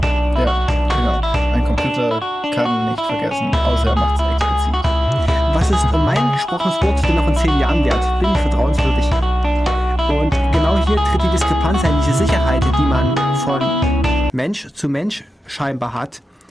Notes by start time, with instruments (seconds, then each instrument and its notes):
0.03 808-style bass B1, clean electric guitar D4, cajon bass
0.36 clean electric guitar E4
0.47 clean electric guitar F#4, cajon slap
0.68 808-style bass B1, clean electric guitar D4, cajon bass
0.90 clean electric guitar F#4, cajon slap
1.12 808-style bass A1, cajon slap
1.23 clean electric guitar E4
1.34 808-style bass B1, clean electric guitar D4, cajon bass
1.56 cajon slap
1.78 clean electric guitar D4, cajon bass, cajon slap
2.11 clean electric guitar E4
2.22 clean electric guitar F#4
2.44 clean electric guitar D4
2.65 clean electric guitar F#4
2.98 clean electric guitar E4
3.09 clean electric guitar D4
3.31 clean electric guitar C#4
3.53 808-style bass C#2, clean electric guitar E4, cajon bass
3.87 clean electric guitar F#4
3.97 clean electric guitar G#4, cajon slap
4.19 clean electric guitar E4, cajon slap
4.41 clean electric guitar G#4, cajon slap
4.63 cajon slap
4.74 clean electric guitar F#4
4.84 808-style bass C#2, clean electric guitar E4, cajon bass
5.06 808-style bass C#3, cajon slap
5.17 808-style bass C#2
5.28 808-style bass C#2, clean electric guitar E4, cajon bass
5.50 808-style bass B1, cajon slap
5.61 808-style bass C#2, clean electric guitar F#4, cajon bass
5.72 clean electric guitar G#4, cajon slap
5.79 cajon slap
5.87 cajon slap
5.94 clean electric guitar E4, cajon slap
6.05 808-style bass C#3
6.16 clean electric guitar G#4, cajon slap
6.38 cajon slap
6.48 clean electric guitar F#4
6.60 clean electric guitar E4, cajon slap
6.82 808-style bass C#2, clean electric guitar C#4, cajon bass
7.03 808-style bass B1, clean electric guitar D4, cajon bass
7.36 clean electric guitar E4
7.47 clean electric guitar F#4, cajon slap
7.69 clean electric guitar D4, cajon slap
7.91 clean electric guitar F#4, cajon slap
8.13 cajon slap
8.24 clean electric guitar E4
8.35 808-style bass B1, clean electric guitar D4, cajon bass
8.57 cajon slap
8.78 808-style bass B1, clean electric guitar D4, cajon bass
9.01 cajon slap
9.12 808-style bass B1, clean electric guitar E4, cajon bass
9.22 clean electric guitar F#4, cajon slap
9.44 clean electric guitar D4, cajon slap
9.52 cajon slap
9.59 cajon slap
9.66 clean electric guitar F#4, cajon slap
9.73 cajon slap
9.81 cajon slap
9.88 cajon slap
9.99 clean electric guitar E4
10.10 clean electric guitar D4, cajon slap
10.32 808-style bass B1, clean electric guitar C#4, cajon bass
10.54 808-style bass C#2, ambient pad C#3 B3 E4, clean electric guitar E4, cajon bass
10.87 clean electric guitar F#4
10.97 clean electric guitar G#4, cajon slap
11.19 clean electric guitar E4, cajon slap
11.41 clean electric guitar G#4, cajon slap
11.63 cajon slap
11.74 clean electric guitar F#4
11.85 808-style bass C#2, clean electric guitar E4, cajon bass
12.07 808-style bass C#3, cajon slap
12.18 808-style bass C#2
12.29 808-style bass C#2, clean electric guitar E4, cajon bass
12.51 808-style bass B1, cajon slap
12.62 808-style bass C#2, clean electric guitar F#4, cajon bass
12.73 clean electric guitar G#4, cajon slap
12.80 cajon slap
12.87 cajon slap
12.95 clean electric guitar E4, cajon slap
13.05 808-style bass C#3
13.17 clean electric guitar G#4, cajon slap
13.38 cajon slap
13.49 clean electric guitar F#4
13.60 clean electric guitar E4, cajon slap
13.82 808-style bass C#2, clean electric guitar C#4, cajon bass
14.04 808-style bass B1, ambient pad D3 D4, clean electric guitar D4, cajon bass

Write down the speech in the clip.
Ja, genau. Ein Computer kann nicht vergessen, außer er macht es explizit. Was ist mein gesprochenes Wort denn noch in zehn Jahren wert? Bin ich vertrauenswürdig? Und genau hier tritt die Diskrepanz ein, diese Sicherheit, die man von Mensch zu Mensch scheinbar hat,